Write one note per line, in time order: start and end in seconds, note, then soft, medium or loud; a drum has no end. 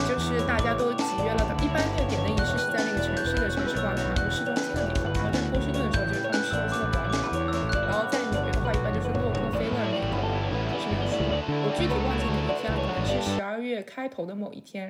0.00 0.39 E2 medium
0.00 1.18 D3 medium
0.00 0.79 G3 medium
0.00 0.59 D4 soft
0.00 0.39 E4 medium
0.00 0.36 D6 medium
0.10 0.19 B4 medium
0.18 0.46 E2 medium
0.18 0.38 C#5 medium
0.18 closed hi-hat medium
0.39 0.57 A2 medium
0.39 0.60 E4 medium
0.39 0.58 C#5 medium
0.39 closed hi-hat medium
0.48 0.57 E2 medium
0.58 0.77 A1 medium
0.58 1.18 A2 medium
0.58 1.58 E4 medium
0.58 0.68 D5 medium
0.58 1.00 D6 medium
0.58 kick loud
0.58 closed hi-hat medium
0.69 0.79 C#5 medium
0.79 2.56 G3 medium
0.79 0.90 B4 medium
0.79 closed hi-hat medium
0.90 0.99 C#5 medium
0.98 1.08 B3 medium
0.98 1.19 B4 medium
0.98 2.15 A5 medium
0.98 snare loud
0.98 closed hi-hat medium
1.08 2.38 D4 soft
1.18 1.45 A1 medium
1.18 2.94 D3 medium
1.18 1.29 D5 medium
1.18 closed hi-hat medium
1.29 1.49 C#5 medium
1.38 kick loud
1.38 snare soft
1.38 closed hi-hat medium
1.49 1.75 D2 medium
1.49 1.69 B4 medium
1.58 2.36 E4 medium
1.58 kick medium
1.58 snare soft
1.58 closed hi-hat medium
1.69 1.89 C#5 medium
1.78 2.34 G1 medium
1.78 1.98 A2 soft
1.78 snare medium
1.78 closed hi-hat medium
1.89 1.98 B4 medium
1.97 2.16 G2 medium
1.97 2.17 C#5 medium
1.97 kick medium
1.97 closed hi-hat medium
2.09 snare soft
2.16 2.35 F#2 medium
2.16 2.38 C#5 medium
2.28 floor tom medium
2.36 2.56 E1 medium
2.36 3.95 E2 medium
2.36 3.34 F#4 medium
2.36 2.48 D5 medium
2.36 2.57 F#6 medium
2.36 kick medium
2.36 closed hi-hat medium
2.48 2.57 C#5 medium
2.56 4.36 G3 soft
2.56 2.69 B4 medium
2.56 2.78 F#6 medium
2.56 closed hi-hat medium
2.69 2.78 C#5 medium
2.78 2.87 B3 medium
2.78 2.98 B4 medium
2.78 3.14 A6 medium
2.78 snare loud
2.78 closed hi-hat medium
2.87 4.16 D4 soft
2.95 3.15 E1 medium
2.95 4.20 E3 medium
2.95 3.07 D5 medium
2.95 closed hi-hat medium
3.08 3.26 C#5 medium
3.17 3.37 G6 loud
3.17 closed hi-hat medium
3.25 3.35 E1 medium
3.25 3.47 B4 medium
3.34 3.46 E4 medium
3.34 3.58 F#6 medium
3.34 kick medium
3.34 closed hi-hat medium
3.46 3.64 E1 medium
3.46 3.96 F#4 medium
3.46 3.66 C#5 medium
3.57 4.14 B2 medium
3.57 3.68 E6 medium
3.57 snare loud
3.57 closed hi-hat medium
3.66 3.76 B4 medium
3.76 4.03 B1 medium
3.76 3.95 C#5 medium
3.76 4.18 E6 medium
3.76 closed hi-hat medium
3.96 4.15 E2 medium
3.96 4.14 F#4 medium
3.96 4.17 C#5 medium
3.96 snare soft
3.96 closed hi-hat medium
4.04 4.14 B1 medium
4.16 4.34 E1 medium
4.16 5.32 E2 medium
4.16 5.15 F#4 medium
4.16 4.27 D5 medium
4.16 4.92 F#6 medium
4.16 kick loud
4.16 closed hi-hat medium
4.27 4.36 C#5 medium
4.36 6.16 G3 medium
4.36 4.46 B4 medium
4.36 closed hi-hat medium
4.47 4.56 C#5 medium
4.56 5.97 D4 soft
4.56 4.76 B4 medium
4.56 snare loud
4.56 closed hi-hat medium
4.74 5.02 E1 medium
4.74 5.93 E3 medium
4.74 4.86 D5 medium
4.74 snare soft
4.74 closed hi-hat medium
4.86 5.06 C#5 medium
4.95 kick loud
4.95 snare soft
4.95 closed hi-hat medium
5.04 5.32 G1 medium
5.04 5.25 B4 medium
5.15 5.93 F#4 medium
5.15 kick medium
5.15 snare soft
5.15 closed hi-hat medium
5.25 5.45 C#5 medium
5.32 5.89 D2 medium
5.32 5.54 E2 medium
5.32 snare medium
5.32 closed hi-hat medium
5.45 5.55 B4 medium
5.54 5.75 F#2 medium
5.54 5.73 C#5 medium
5.54 kick medium
5.54 closed hi-hat medium
5.74 5.95 G2 medium
5.74 5.95 C#5 medium
5.74 closed hi-hat medium
5.93 6.13 A1 medium
5.93 6.54 A2 medium
5.93 6.92 E4 medium
5.93 6.04 D5 medium
5.93 6.35 G6 loud
5.93 kick loud
5.93 closed hi-hat medium
6.04 6.15 C#5 medium
6.13 7.92 G3 medium
6.13 6.24 B4 medium
6.13 snare soft
6.13 closed hi-hat medium
6.24 6.33 C#5 medium
6.33 6.44 B3 medium
6.33 6.53 B4 medium
6.33 6.54 F#6 medium
6.33 snare loud
6.33 closed hi-hat medium
6.44 7.73 D4 medium
6.51 6.72 A1 medium
6.51 8.32 D3 medium
6.51 6.64 D5 medium
6.51 6.71 E6 medium
6.51 closed hi-hat medium
6.64 6.84 C#5 medium
6.72 7.09 D6 medium
6.72 closed hi-hat medium
6.83 6.93 A1 medium
6.83 7.05 B4 medium
6.93 7.52 E4 medium
6.93 kick medium
6.93 closed hi-hat medium
7.02 7.21 A1 medium
7.02 7.23 C#5 medium
7.10 7.54 E2 medium
7.10 7.53 D6 medium
7.10 snare medium
7.10 closed hi-hat medium
7.24 7.34 B4 medium
7.32 7.60 E2 medium
7.32 7.53 C#5 medium
7.32 closed hi-hat medium
7.48 7.73 A2 medium
7.48 7.72 E6 medium
7.53 7.72 E4 medium
7.53 7.74 C#5 medium
7.53 snare soft
7.53 closed hi-hat medium
7.63 7.72 A1 medium
7.70 7.91 G1 medium
7.70 8.93 G2 medium
7.70 7.83 E4 medium
7.70 9.07 F#6 medium
7.70 kick medium
7.70 closed hi-hat medium
7.75 7.85 D5 medium
7.83 8.72 F#4 medium
7.83 7.94 C#5 medium
7.93 9.49 B3 medium
7.93 8.04 B4 medium
7.93 closed hi-hat medium
8.04 8.14 C#5 medium
8.12 9.49 D4 medium
8.12 8.34 B4 medium
8.12 snare loud
8.12 closed hi-hat medium
8.32 8.60 G1 medium
8.32 10.12 D3 medium
8.32 8.43 D5 medium
8.32 closed hi-hat medium
8.44 8.63 C#5 medium
8.53 kick loud
8.53 closed hi-hat medium
8.62 8.90 B1 medium
8.62 8.84 B4 medium
8.73 9.33 F#4 medium
8.73 kick medium
8.73 closed hi-hat medium
8.84 9.04 C#5 medium
8.93 9.48 F#1 loud
8.93 high tom medium
9.05 9.14 B4 medium
9.14 9.33 C#5 medium
9.14 mid tom medium
9.34 9.51 G2 medium
9.34 9.51 F#4 medium
9.34 9.53 C#5 medium
9.34 floor tom medium
9.53 9.62 A1 loud
9.53 9.91 A2 medium
9.53 10.12 A2 medium
9.53 9.94 E3 medium
9.53 9.76 G3 medium
9.53 9.74 C#4 loud
9.53 9.72 E4 loud
9.53 9.64 D5 loud
9.64 9.84 A4 medium
9.72 9.90 A2 medium
9.72 9.95 C#4 medium
9.72 9.96 E4 medium
9.72 9.84 E4 medium
9.77 9.93 G3 medium
9.84 10.32 F#4 soft
9.84 9.92 C#5 medium
9.93 10.32 A2 medium
9.93 10.70 E3 loud
9.93 10.15 G3 loud
9.93 11.32 G3 medium
9.93 10.13 C#4 loud
9.93 10.13 E4 loud
9.93 10.13 D5 medium
10.03 10.11 A1 medium
10.12 10.48 G1 medium
10.12 11.90 D3 medium
10.12 10.52 B3 medium
10.12 10.52 C#4 medium
10.12 10.50 E4 medium
10.12 10.22 B4 medium
10.16 10.54 G3 medium
10.23 10.43 A4 medium
10.35 10.73 E4 medium
10.43 10.53 C#5 medium
10.51 10.69 A1 medium
10.51 10.93 B3 medium
10.51 10.72 C#4 medium
10.51 10.73 E4 medium
10.51 10.73 B4 medium
10.55 10.70 G3 medium
10.70 11.12 E2 medium
10.70 11.11 E3 medium
10.70 11.11 G3 medium
10.70 11.12 C#4 medium
10.70 11.13 E4 medium
10.70 10.83 D5 medium
10.75 11.51 E4 soft
10.83 11.02 B4 medium
10.91 11.09 G1 medium
10.91 11.32 B3 medium
11.02 11.11 D5 medium
11.10 11.29 A2 loud
11.10 11.31 A2 medium
11.10 11.29 E3 medium
11.10 11.30 G3 medium
11.10 11.30 C#4 medium
11.10 11.31 E4 loud
11.10 11.30 D5 medium
11.20 11.29 C#2 medium
11.30 11.39 D2 loud
11.30 11.68 D3 medium
11.30 11.52 A3 loud
11.30 11.51 D4 medium
11.30 11.50 F#4 loud
11.30 11.41 D5 loud
11.41 11.61 A4 medium
11.48 11.67 D3 medium
11.48 11.71 D4 medium
11.48 12.10 E4 medium
11.48 11.72 F#4 medium
11.53 11.70 A3 medium
11.61 11.70 C#5 medium
11.69 12.09 D3 medium
11.69 11.80 G3 medium
11.69 11.91 A3 medium
11.69 11.90 D4 loud
11.69 11.88 F#4 loud
11.69 11.90 D5 medium
11.79 11.88 D2 medium
11.79 13.09 A3 soft
11.88 12.25 C#2 medium
11.88 12.48 F#3 medium
11.88 12.32 A3 medium
11.88 12.01 B3 medium
11.88 12.30 D4 medium
11.88 12.28 F#4 medium
11.88 12.00 B4 medium
12.00 12.30 C#4 medium
12.00 12.19 A4 medium
12.11 13.09 E4 medium
12.19 12.29 C#5 medium
12.28 12.46 D2 medium
12.28 12.49 D4 medium
12.28 12.50 F#4 medium
12.28 12.49 A4 medium
12.32 12.48 A3 medium
12.47 12.84 D3 medium
12.47 12.68 D3 medium
12.47 12.87 A3 medium
12.47 12.88 D4 medium
12.47 12.89 F#4 medium
12.47 12.58 D5 medium
12.59 12.77 B4 medium
12.68 12.86 C#2 medium
12.68 12.88 E3 medium
12.78 12.87 C#5 medium
12.86 13.06 D3 medium
12.86 13.08 F#3 medium
12.86 13.07 A3 medium
12.86 13.08 D4 medium
12.86 13.08 C#5 medium
12.90 13.09 F#4 medium
12.97 13.06 A1 medium
13.06 13.16 G1 loud
13.06 13.40 G2 medium
13.06 13.40 G3 loud
13.06 13.29 B3 medium
13.06 13.28 D4 loud
13.06 13.26 G4 medium
13.06 13.17 D5 loud
13.18 13.39 A4 medium
13.27 13.40 G2 medium
13.27 13.40 B3 medium
13.27 13.40 D4 medium
13.27 13.40 G4 medium
13.27 13.40 A4 medium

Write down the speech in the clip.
就是大家都集约了的。一般那个点灯仪式是在那个城市的城市广场，就市中心的地方。然后在波士顿的时候，就是他们市中心的广场。然后在纽约的话，一般就是洛克菲勒那个圣诞树。我具体忘记哪一天了，可能是十二月开头的某一天。